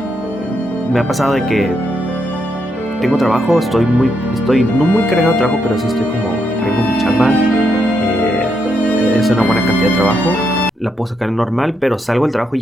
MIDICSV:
0, 0, Header, 1, 5, 480
1, 0, Start_track
1, 0, Tempo, 921659
1, 482, Time_signature, 3, 2, 24, 8
1, 1915, Tempo, 1015228
1, 2395, Tempo, 925926
1, 2875, Tempo, 983607
1, 3355, Tempo, 904977
1, 4315, Tempo, 983607
1, 4795, Tempo, 938967
1, 5458, End_track
2, 0, Start_track
2, 0, Title_t, "Violin"
2, 0, Program_c, 0, 40
2, 0, Note_on_c, 0, 75, 63
2, 474, Note_off_c, 0, 75, 0
2, 477, Note_on_c, 0, 79, 79
2, 842, Note_on_c, 0, 78, 63
2, 850, Note_off_c, 0, 79, 0
2, 960, Note_on_c, 0, 74, 74
2, 968, Note_off_c, 0, 78, 0
2, 1427, Note_off_c, 0, 74, 0
2, 1430, Note_on_c, 0, 72, 71
2, 1916, Note_on_c, 0, 70, 79
2, 1923, Note_off_c, 0, 72, 0
2, 2393, Note_on_c, 0, 77, 97
2, 2400, Note_off_c, 0, 70, 0
2, 2879, Note_on_c, 0, 75, 80
2, 2886, Note_off_c, 0, 77, 0
2, 3349, Note_on_c, 0, 81, 99
2, 3356, Note_off_c, 0, 75, 0
2, 3718, Note_off_c, 0, 81, 0
2, 3720, Note_on_c, 0, 79, 96
2, 3837, Note_off_c, 0, 79, 0
2, 3842, Note_on_c, 0, 77, 94
2, 4320, Note_on_c, 0, 75, 104
2, 4328, Note_off_c, 0, 77, 0
2, 4792, Note_off_c, 0, 75, 0
2, 4795, Note_on_c, 0, 84, 108
2, 5158, Note_on_c, 0, 82, 106
2, 5166, Note_off_c, 0, 84, 0
2, 5280, Note_on_c, 0, 81, 122
2, 5287, Note_off_c, 0, 82, 0
2, 5458, Note_off_c, 0, 81, 0
2, 5458, End_track
3, 0, Start_track
3, 0, Title_t, "Viola"
3, 0, Program_c, 1, 41
3, 0, Note_on_c, 1, 60, 43
3, 468, Note_off_c, 1, 60, 0
3, 480, Note_on_c, 1, 62, 50
3, 946, Note_off_c, 1, 62, 0
3, 954, Note_on_c, 1, 62, 60
3, 2377, Note_off_c, 1, 62, 0
3, 2398, Note_on_c, 1, 63, 67
3, 2868, Note_off_c, 1, 63, 0
3, 2871, Note_on_c, 1, 63, 59
3, 3345, Note_off_c, 1, 63, 0
3, 3355, Note_on_c, 1, 63, 79
3, 4294, Note_off_c, 1, 63, 0
3, 4316, Note_on_c, 1, 63, 75
3, 4796, Note_on_c, 1, 62, 81
3, 4803, Note_off_c, 1, 63, 0
3, 5274, Note_off_c, 1, 62, 0
3, 5277, Note_on_c, 1, 62, 80
3, 5458, Note_off_c, 1, 62, 0
3, 5458, End_track
4, 0, Start_track
4, 0, Title_t, "Grand piano"
4, 0, Program_c, 2, 0
4, 0, Control_c, 2, 64, 127
4, 0, Note_on_c, 2, 36, 53
4, 0, Note_on_c, 2, 48, 39
4, 0, Note_on_c, 2, 63, 36
4, 0, Note_on_c, 2, 69, 41
4, 0, Note_on_c, 2, 75, 43
4, 0, Note_on_c, 2, 81, 43
4, 2, Note_off_c, 2, 63, 0
4, 2, Note_on_c, 2, 63, 45
4, 70, Note_off_c, 2, 69, 0
4, 122, Note_on_c, 2, 57, 42
4, 193, Note_off_c, 2, 63, 0
4, 246, Note_off_c, 2, 48, 0
4, 246, Note_on_c, 2, 48, 33
4, 314, Note_off_c, 2, 57, 0
4, 370, Note_on_c, 2, 57, 43
4, 437, Note_off_c, 2, 48, 0
4, 464, Note_off_c, 2, 36, 0
4, 487, Note_off_c, 2, 57, 0
4, 491, Control_c, 2, 64, 0
4, 491, Note_on_c, 2, 38, 53
4, 494, Note_off_c, 2, 75, 0
4, 494, Note_off_c, 2, 81, 0
4, 575, Control_c, 2, 64, 127
4, 618, Note_on_c, 2, 45, 42
4, 732, Note_on_c, 2, 60, 49
4, 801, Note_off_c, 2, 45, 0
4, 855, Note_on_c, 2, 69, 42
4, 915, Note_off_c, 2, 60, 0
4, 974, Note_on_c, 2, 66, 40
4, 1034, Note_off_c, 2, 69, 0
4, 1085, Note_on_c, 2, 72, 49
4, 1153, Note_off_c, 2, 66, 0
4, 1213, Note_on_c, 2, 81, 49
4, 1268, Note_off_c, 2, 72, 0
4, 1325, Note_on_c, 2, 66, 45
4, 1392, Note_off_c, 2, 81, 0
4, 1443, Note_on_c, 2, 69, 51
4, 1508, Note_off_c, 2, 66, 0
4, 1562, Note_on_c, 2, 60, 43
4, 1628, Note_off_c, 2, 69, 0
4, 1686, Note_on_c, 2, 54, 43
4, 1749, Note_off_c, 2, 60, 0
4, 1809, Note_on_c, 2, 45, 45
4, 1874, Note_off_c, 2, 54, 0
4, 1900, Note_off_c, 2, 38, 0
4, 1924, Note_off_c, 2, 45, 0
4, 1926, Control_c, 2, 64, 0
4, 1931, Note_on_c, 2, 39, 61
4, 1996, Control_c, 2, 64, 127
4, 2048, Note_on_c, 2, 46, 46
4, 2168, Note_on_c, 2, 58, 54
4, 2238, Note_off_c, 2, 46, 0
4, 2284, Note_on_c, 2, 67, 47
4, 2356, Note_off_c, 2, 58, 0
4, 2401, Note_on_c, 2, 58, 49
4, 2475, Note_off_c, 2, 67, 0
4, 2527, Note_on_c, 2, 70, 55
4, 2595, Note_off_c, 2, 58, 0
4, 2647, Note_on_c, 2, 79, 55
4, 2714, Note_off_c, 2, 70, 0
4, 2762, Note_on_c, 2, 67, 50
4, 2832, Note_off_c, 2, 79, 0
4, 2881, Note_on_c, 2, 58, 61
4, 2948, Note_off_c, 2, 67, 0
4, 2997, Note_on_c, 2, 55, 47
4, 3067, Note_off_c, 2, 58, 0
4, 3124, Note_on_c, 2, 46, 50
4, 3191, Note_off_c, 2, 55, 0
4, 3242, Note_on_c, 2, 55, 58
4, 3315, Note_off_c, 2, 46, 0
4, 3345, Note_off_c, 2, 39, 0
4, 3359, Note_off_c, 2, 55, 0
4, 3364, Note_on_c, 2, 36, 78
4, 3367, Control_c, 2, 64, 0
4, 3442, Control_c, 2, 64, 127
4, 3486, Note_on_c, 2, 48, 54
4, 3611, Note_on_c, 2, 60, 61
4, 3676, Note_off_c, 2, 48, 0
4, 3728, Note_on_c, 2, 63, 61
4, 3797, Note_off_c, 2, 60, 0
4, 3848, Note_on_c, 2, 69, 57
4, 3914, Note_off_c, 2, 63, 0
4, 3957, Note_on_c, 2, 72, 67
4, 4033, Note_off_c, 2, 69, 0
4, 4082, Note_on_c, 2, 75, 66
4, 4147, Note_off_c, 2, 72, 0
4, 4196, Note_on_c, 2, 69, 58
4, 4271, Note_off_c, 2, 75, 0
4, 4318, Note_on_c, 2, 63, 61
4, 4385, Note_off_c, 2, 69, 0
4, 4433, Note_on_c, 2, 60, 60
4, 4505, Note_off_c, 2, 63, 0
4, 4548, Note_on_c, 2, 57, 57
4, 4628, Note_off_c, 2, 60, 0
4, 4679, Note_on_c, 2, 48, 57
4, 4747, Note_off_c, 2, 57, 0
4, 4780, Note_off_c, 2, 36, 0
4, 4798, Note_off_c, 2, 48, 0
4, 4798, Note_on_c, 2, 36, 82
4, 4807, Control_c, 2, 64, 0
4, 4903, Control_c, 2, 64, 127
4, 4919, Note_on_c, 2, 48, 60
4, 5035, Note_on_c, 2, 62, 68
4, 5111, Note_off_c, 2, 48, 0
4, 5155, Note_on_c, 2, 66, 58
4, 5228, Note_off_c, 2, 62, 0
4, 5280, Note_on_c, 2, 69, 66
4, 5348, Note_off_c, 2, 66, 0
4, 5393, Note_on_c, 2, 74, 68
4, 5458, Note_off_c, 2, 36, 0
4, 5458, Note_off_c, 2, 69, 0
4, 5458, Note_off_c, 2, 74, 0
4, 5458, End_track
5, 0, Start_track
5, 0, Title_t, "Cello"
5, 0, Program_c, 3, 42
5, 0, Note_on_c, 3, 55, 53
5, 244, Note_on_c, 3, 54, 52
5, 252, Note_off_c, 3, 55, 0
5, 1432, Note_off_c, 3, 54, 0
5, 1435, Note_on_c, 3, 57, 54
5, 1920, Note_on_c, 3, 55, 55
5, 1927, Note_off_c, 3, 57, 0
5, 2399, Note_off_c, 3, 55, 0
5, 2403, Note_on_c, 3, 55, 67
5, 2639, Note_off_c, 3, 55, 0
5, 2652, Note_on_c, 3, 57, 67
5, 2880, Note_on_c, 3, 58, 64
5, 2888, Note_off_c, 3, 57, 0
5, 3354, Note_off_c, 3, 58, 0
5, 3357, Note_on_c, 3, 57, 65
5, 4296, Note_off_c, 3, 57, 0
5, 4315, Note_on_c, 3, 57, 74
5, 4796, Note_on_c, 3, 54, 78
5, 4804, Note_off_c, 3, 57, 0
5, 5276, Note_off_c, 3, 54, 0
5, 5279, Note_on_c, 3, 54, 77
5, 5458, Note_off_c, 3, 54, 0
5, 5458, End_track
0, 0, End_of_file